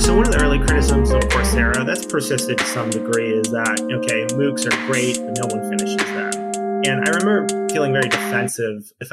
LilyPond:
<<
  \new Staff \with { instrumentName = "Synth pluck" } { \time 4/4 \key c \minor \tempo 4 = 141 aes'4. bes'8 aes'8 c''8 bes'8 aes'8 | r1 | r1 | r1 |
r1 | }
  \new Staff \with { instrumentName = "Glass harmonica" } { \time 4/4 \key c \minor <aes f' aes'>1 | <bes ees' c''>1~ | <bes ees' c''>1 | <aes g' f''>1~ |
<aes g' f''>1 | }
  \new Staff \with { instrumentName = "Cello" } { \time 4/4 \key c \minor bes8. c'8. c'8 bes8 aes8 g8 bes8 | r1 | r1 | r1 |
r1 | }
  \new Staff \with { instrumentName = "808-style bass" } { \clef bass \time 4/4 \key c \minor f,,8. f,,8. c,2~ c,8 | r1 | r1 | r1 |
r1 | }
  \new DrumStaff \with { instrumentName = "Drums" } \drummode { \time 4/4 \tuplet 3/2 { hh16 r16 r16 hh16 hh16 hh16 } r8 hh8 hh8. <hh ss>16 <hc hh>4 | \tuplet 3/2 { hh16 r16 r16 hh16 hh16 hh16 } r8 hh8 <hc hh>8. hh16 r16 hh8. | hh8 hh16 hh16 r8 hh8 hh8. hh16 <hc hh>8 hho8 | \tuplet 3/2 { hh16 r16 r16 hh16 hh16 hh16 } r8 hh8 <hc hh>8. hh16 r16 hh8. |
\tuplet 3/2 { hh16 r16 r16 hh16 hh16 hh16 } r8 hh8 hh8. <hh ss>16 <hc hh>4 | }
>>